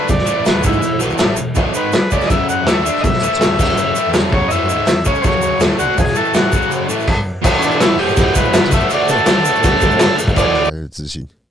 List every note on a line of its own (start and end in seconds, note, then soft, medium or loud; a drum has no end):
0.08 0.23 E2 medium
0.08 0.23 B2 medium
0.08 0.45 D5 medium
0.08 kick loud
0.08 crash medium
0.08 shaker medium
0.19 snare soft
0.26 0.62 A2 medium
0.26 0.63 E3 loud
0.26 0.63 A3 loud
0.26 shaker medium
0.45 0.64 B4 medium
0.45 snare loud
0.45 crash medium
0.45 shaker medium
0.62 0.81 G#2 medium
0.62 0.81 D#3 loud
0.62 0.82 G#3 loud
0.62 kick loud
0.62 shaker medium
0.66 1.01 E4 medium
0.73 shaker soft
0.81 0.96 E2 medium
0.81 0.97 B2 medium
0.81 crash medium
0.81 shaker medium
0.99 1.18 E2 medium
0.99 1.17 B2 loud
0.99 1.18 E3 loud
0.99 shaker loud
1.10 shaker soft
1.17 1.36 A2 medium
1.17 1.37 E3 loud
1.17 1.37 A3 loud
1.17 snare loud
1.17 crash medium
1.17 shaker medium
1.36 1.52 E2 medium
1.36 1.52 B2 medium
1.36 shaker loud
1.55 1.73 E2 medium
1.55 1.74 B2 loud
1.55 1.74 E3 medium
1.55 kick loud
1.55 crash medium
1.55 shaker medium
1.74 1.92 G#2 medium
1.74 1.93 D#3 loud
1.74 1.93 G#3 loud
1.74 1.93 B4 medium
1.74 shaker medium
1.93 2.11 B4 medium
1.93 muted overdriven electric guitar stroke medium
1.93 snare loud
1.93 crash medium
1.93 shaker medium
2.11 2.29 C#3 medium
2.11 2.30 G#3 medium
2.11 2.30 C#4 loud
2.11 2.30 D5 medium
2.11 kick medium
2.11 shaker medium
2.21 snare soft
2.21 shaker soft
2.27 2.66 F#2 medium
2.27 2.65 C#3 loud
2.27 2.66 F#3 medium
2.27 2.29 D#5 medium
2.27 2.48 E5 loud
2.27 kick loud
2.27 crash medium
2.27 shaker medium
2.49 2.67 F#5 medium
2.49 shaker medium
2.66 2.84 A2 loud
2.66 2.84 E3 medium
2.66 2.83 A3 loud
2.66 3.03 E5 medium
2.66 snare loud
2.66 crash medium
2.66 shaker medium
2.84 3.02 D3 medium
2.84 3.03 A3 loud
2.84 3.03 D4 loud
2.84 shaker medium
3.01 3.18 E2 medium
3.01 3.18 B2 medium
3.01 3.03 D#5 medium
3.01 kick loud
3.01 crash medium
3.01 shaker medium
3.05 4.11 E5 loud
3.13 snare soft
3.21 3.57 A2 medium
3.21 3.58 E3 medium
3.21 3.58 A3 loud
3.21 shaker medium
3.41 snare loud
3.41 crash medium
3.41 shaker medium
3.58 3.95 F#2 loud
3.58 3.95 C#3 loud
3.58 3.96 F#3 loud
3.58 kick loud
3.58 crash medium
3.58 shaker medium
3.68 snare soft
3.68 shaker soft
3.78 crash medium
3.78 shaker medium
3.95 4.32 A2 medium
3.95 4.32 E3 medium
3.95 4.33 A3 loud
3.95 shaker medium
4.14 snare loud
4.14 crash medium
4.14 shaker medium
4.32 4.50 F#2 medium
4.32 4.50 C#3 medium
4.32 4.51 F#3 loud
4.32 4.51 C#5 loud
4.32 kick loud
4.48 4.68 E2 loud
4.48 4.69 B2 loud
4.48 4.50 D#5 medium
4.48 5.05 E5 loud
4.48 crash medium
4.48 shaker medium
4.52 4.69 E3 loud
4.69 4.87 G#2 medium
4.69 4.87 D#3 loud
4.69 4.88 G#3 loud
4.69 shaker loud
4.87 muted overdriven electric guitar stroke medium
4.87 snare loud
4.87 crash medium
4.87 shaker medium
5.05 5.23 C#3 loud
5.05 5.24 G#3 loud
5.05 5.25 C#4 loud
5.05 5.24 C#5 medium
5.05 kick medium
5.05 shaker medium
5.15 shaker soft
5.22 5.60 F#2 loud
5.22 5.59 C#3 loud
5.22 5.61 F#3 loud
5.22 5.24 C5 medium
5.22 kick loud
5.22 crash medium
5.22 shaker medium
5.27 5.61 C#5 loud
5.42 shaker medium
5.60 5.78 A2 medium
5.60 5.79 E3 loud
5.60 5.78 A3 loud
5.60 snare loud
5.60 crash medium
5.60 shaker medium
5.78 5.97 D3 medium
5.78 5.97 A3 loud
5.78 5.97 D4 loud
5.78 5.97 F#4 loud
5.78 shaker medium
5.97 6.12 E2 medium
5.97 6.12 B2 medium
5.97 6.17 G#4 loud
5.97 kick loud
5.97 crash medium
5.97 shaker medium
6.07 snare soft
6.15 6.52 A2 medium
6.15 6.52 E3 medium
6.15 6.53 A3 loud
6.15 6.34 A4 medium
6.15 shaker medium
6.25 shaker soft
6.34 6.71 F#4 medium
6.34 snare loud
6.34 crash medium
6.34 shaker medium
6.52 6.89 F#2 medium
6.52 6.87 C#3 loud
6.52 6.88 F#3 loud
6.52 kick loud
6.52 shaker loud
6.71 crash medium
6.71 shaker medium
6.88 7.06 A2 medium
6.88 7.07 E3 medium
6.88 7.07 A3 medium
6.88 shaker medium
7.00 shaker soft
7.07 kick loud
7.07 crash loud
7.42 7.97 E2 medium
7.42 7.98 B2 medium
7.42 7.98 E3 loud
7.42 7.99 G#3 loud
7.42 7.98 B3 loud
7.42 kick loud
7.42 crash loud
7.42 crash medium
7.42 shaker medium
7.46 7.97 E4 loud
7.59 7.61 C#4 medium
7.59 crash medium
7.59 shaker loud
7.64 7.81 D4 loud
7.71 shaker soft
7.80 7.99 E4 loud
7.80 snare loud
7.80 crash medium
7.80 shaker medium
7.99 8.73 B2 medium
7.99 8.70 E3 medium
7.99 8.72 G#3 medium
7.99 8.72 B3 medium
7.99 8.71 E4 loud
7.99 8.35 G4 medium
7.99 crash medium
8.03 8.73 E2 medium
8.08 shaker soft
8.17 kick loud
8.17 crash medium
8.17 shaker medium
8.35 8.72 B4 loud
8.35 kick medium
8.35 crash medium
8.35 shaker medium
8.54 snare loud
8.54 crash medium
8.54 shaker medium
8.71 9.24 D3 medium
8.71 9.26 A3 loud
8.71 9.27 D4 loud
8.71 8.91 E5 medium
8.71 kick loud
8.71 snare soft
8.71 crash medium
8.71 shaker loud
8.75 9.28 F#4 loud
8.80 shaker soft
8.90 9.10 D5 loud
8.90 crash medium
8.90 shaker medium
9.08 10.17 A4 loud
9.08 crash medium
9.08 shaker medium
9.18 shaker soft
9.26 10.17 D3 medium
9.26 10.18 A3 medium
9.26 10.18 D4 medium
9.26 10.19 F#4 medium
9.26 snare loud
9.26 crash medium
9.26 shaker medium
9.45 crash medium
9.45 shaker loud
9.55 shaker soft
9.63 kick loud
9.63 crash medium
9.63 shaker medium
9.81 kick medium
9.81 crash medium
9.81 shaker medium
9.91 shaker soft
9.99 snare loud
9.99 crash loud
9.99 shaker medium
10.18 snare soft
10.18 crash medium
10.18 shaker loud
10.28 kick medium
10.28 shaker soft
10.35 10.70 E2 loud
10.35 10.70 B2 medium
10.35 10.70 E3 loud
10.35 10.70 G#3 loud
10.35 10.70 B3 loud
10.35 10.70 G#4 loud
10.35 10.70 D5 loud
10.35 kick loud
10.35 crash medium
10.35 shaker medium
10.55 crash medium
10.65 shaker soft